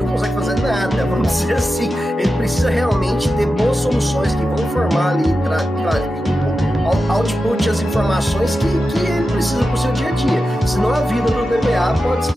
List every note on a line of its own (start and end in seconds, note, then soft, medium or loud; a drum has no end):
0.00 0.87 B1 medium
0.05 0.41 A3 soft
0.05 0.40 D4 soft
0.05 0.38 F#4 soft
0.24 closed hi-hat loud
0.40 0.57 A3 soft
0.40 0.58 D4 soft
0.40 0.57 F#4 medium
0.57 0.89 B2 medium
0.57 0.90 A3 medium
0.57 0.90 D4 medium
0.57 0.91 F#4 medium
0.57 kick loud
0.57 closed hi-hat medium
0.90 1.24 B1 medium
0.90 1.24 B2 medium
0.90 1.24 A3 medium
0.90 1.25 D4 medium
0.90 1.25 F#4 medium
0.90 snare medium
0.90 closed hi-hat medium
1.24 2.05 E2 medium
1.24 1.41 E3 medium
1.24 1.41 B3 medium
1.24 1.41 D4 medium
1.24 1.39 G#4 medium
1.24 kick medium
1.24 closed hi-hat medium
1.40 1.56 B3 soft
1.40 1.57 D4 medium
1.40 1.57 G#4 medium
1.56 1.88 E3 medium
1.56 1.89 B3 medium
1.56 1.91 D4 medium
1.56 1.91 G#4 medium
1.56 kick medium
1.56 closed hi-hat medium
1.89 2.22 E3 medium
1.89 2.23 B3 medium
1.89 2.24 D4 medium
1.89 2.25 G#4 medium
1.89 closed hi-hat medium
2.24 2.52 B1 medium
2.24 2.75 E3 medium
2.24 2.75 B3 medium
2.24 2.74 D4 medium
2.24 2.72 G#4 medium
2.24 snare loud
2.24 closed hi-hat medium
2.57 2.85 E2 medium
2.57 kick medium
2.57 closed hi-hat medium
2.73 3.09 B3 soft
2.73 3.08 D4 soft
2.73 3.06 G#4 soft
2.91 3.18 B1 medium
2.91 kick loud
2.91 closed hi-hat medium
3.07 3.23 B3 medium
3.07 3.24 D4 medium
3.07 3.25 G#4 medium
3.23 3.52 D2 medium
3.23 3.55 E3 medium
3.23 3.56 B3 medium
3.23 3.57 D4 medium
3.23 3.57 G#4 medium
3.23 kick medium
3.23 closed hi-hat medium
3.56 3.86 B1 medium
3.56 3.88 E3 medium
3.56 3.89 B3 medium
3.56 3.91 D4 medium
3.56 3.92 G#4 medium
3.56 snare loud
3.56 closed hi-hat medium
3.90 4.19 C#2 loud
3.90 4.08 E3 medium
3.90 4.08 B3 medium
3.90 4.07 D4 medium
3.90 4.05 G#4 medium
3.90 closed hi-hat medium
4.06 4.25 B3 soft
4.06 4.25 D4 soft
4.06 4.24 G#4 medium
4.24 4.66 D2 medium
4.24 4.56 D3 medium
4.24 4.58 A3 medium
4.24 4.59 C#4 medium
4.24 4.59 F#4 medium
4.24 kick medium
4.24 closed hi-hat medium
4.57 4.91 D3 medium
4.57 4.91 A3 medium
4.57 4.92 C#4 medium
4.57 closed hi-hat medium
4.62 4.93 F#4 medium
4.76 4.89 E2 medium
4.91 5.43 D3 medium
4.91 5.20 D3 medium
4.91 5.43 A3 medium
4.91 5.43 C#4 medium
4.91 5.41 F#4 medium
4.91 snare loud
4.91 closed hi-hat loud
5.24 6.22 F#2 medium
5.24 kick medium
5.24 closed hi-hat medium
5.42 5.77 A3 soft
5.42 5.76 C#4 soft
5.42 5.74 F#4 soft
5.59 closed hi-hat medium
5.75 5.93 A3 soft
5.75 5.94 C#4 soft
5.75 5.93 F#4 medium
5.91 6.24 D3 medium
5.91 6.25 A3 medium
5.91 6.26 C#4 medium
5.91 kick loud
5.91 closed hi-hat medium
5.96 6.26 F#4 medium
6.26 6.53 F#1 medium
6.26 6.58 D3 medium
6.26 6.59 A3 medium
6.26 6.60 C#4 medium
6.26 6.60 F#4 loud
6.26 snare medium
6.26 closed hi-hat medium
6.42 high tom medium
6.59 6.87 G#1 medium
6.59 6.76 D3 medium
6.59 6.77 A3 medium
6.59 6.76 C#4 medium
6.59 6.74 F#4 medium
6.59 closed hi-hat medium
6.59 mid tom medium
6.75 6.93 A3 soft
6.75 6.93 C#4 medium
6.75 6.93 F#4 medium
6.75 floor tom medium
6.92 7.47 A1 loud
6.92 7.25 A2 medium
6.92 7.26 G#3 medium
6.92 7.27 C#4 medium
6.92 7.28 E4 medium
6.92 9.57 C#5 medium
6.92 9.58 G#5 medium
6.92 11.90 A5 medium
6.92 9.57 E6 medium
6.92 kick medium
6.92 crash medium
7.25 7.59 A2 medium
7.25 7.60 G#3 medium
7.25 7.61 C#4 medium
7.25 closed hi-hat medium
7.30 7.62 E4 medium
7.59 7.87 E2 medium
7.59 8.10 A2 medium
7.59 8.11 G#3 medium
7.59 8.11 C#4 medium
7.59 8.09 E4 loud
7.59 snare loud
7.59 closed hi-hat medium
7.92 8.21 C#2 medium
7.92 kick medium
7.92 closed hi-hat medium
8.10 8.46 G#3 soft
8.10 8.44 C#4 soft
8.10 8.43 E4 medium
8.27 8.54 E2 medium
8.27 kick medium
8.27 closed hi-hat medium
8.44 8.60 G#3 medium
8.44 8.61 C#4 medium
8.44 8.61 E4 medium
8.60 8.88 C#2 medium
8.60 8.93 A2 medium
8.60 8.94 G#3 medium
8.60 8.95 C#4 medium
8.60 8.96 E4 medium
8.60 kick medium
8.60 closed hi-hat medium
8.94 9.21 A1 medium
8.94 9.26 A2 medium
8.94 9.28 G#3 medium
8.94 9.28 C#4 loud
8.94 9.29 E4 medium
8.94 snare loud
8.94 closed hi-hat medium
9.27 9.54 A#1 medium
9.27 9.44 A2 medium
9.27 9.45 G#3 medium
9.27 9.45 C#4 medium
9.27 9.43 E4 medium
9.27 closed hi-hat medium
9.44 9.63 G#3 soft
9.44 9.61 C#4 soft
9.44 9.61 E4 medium
9.59 10.01 B1 loud
9.59 9.93 B2 medium
9.59 9.94 A3 medium
9.59 9.94 D4 medium
9.59 9.95 F#4 medium
9.59 12.35 B4 medium
9.59 11.93 F#5 medium
9.59 12.35 D6 medium
9.59 kick medium
9.59 closed hi-hat loud
9.94 10.25 B2 medium
9.94 10.26 A3 medium
9.94 10.27 D4 medium
9.94 10.28 F#4 medium
9.94 closed hi-hat medium
10.12 10.25 B1 medium
10.27 10.77 B2 medium
10.27 10.54 B2 loud
10.27 10.78 A3 medium
10.27 10.77 D4 medium
10.27 10.75 F#4 medium
10.27 snare loud
10.27 closed hi-hat medium
10.61 11.58 B1 medium
10.61 kick medium
10.61 closed hi-hat medium
10.77 11.13 A3 soft
10.77 11.11 D4 medium
10.77 11.10 F#4 medium
10.96 closed hi-hat medium
11.11 11.28 A3 soft
11.11 11.29 D4 medium
11.11 11.28 F#4 medium
11.28 11.61 B2 medium
11.28 11.62 A3 medium
11.28 11.63 D4 medium
11.28 11.63 F#4 medium
11.28 kick loud
11.28 closed hi-hat medium
11.62 11.95 B1 medium
11.62 11.96 B2 medium
11.62 11.96 A3 medium
11.62 11.96 D4 medium
11.62 11.97 F#4 medium
11.62 snare medium
11.62 closed hi-hat medium
11.95 12.35 E2 loud
11.95 12.12 E3 medium
11.95 12.13 B3 medium
11.95 12.13 D4 medium
11.95 12.35 E5 medium
11.95 12.35 G#5 medium
11.95 kick medium
11.95 closed hi-hat medium
11.99 12.12 G#4 medium
12.13 12.29 B3 soft
12.13 12.31 D4 soft
12.13 12.29 G#4 medium
12.29 12.35 E3 medium
12.29 12.35 B3 medium
12.29 12.35 D4 medium
12.29 12.35 G#4 loud
12.29 kick medium
12.29 closed hi-hat medium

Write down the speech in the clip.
não consegue fazer nada, vamos dizer assim. Ele precisa realmente ter boas soluções que vão informar ali, tra, tra, output as informações que, que ele precisa para o seu dia a dia. Senão a vida do DBA pode se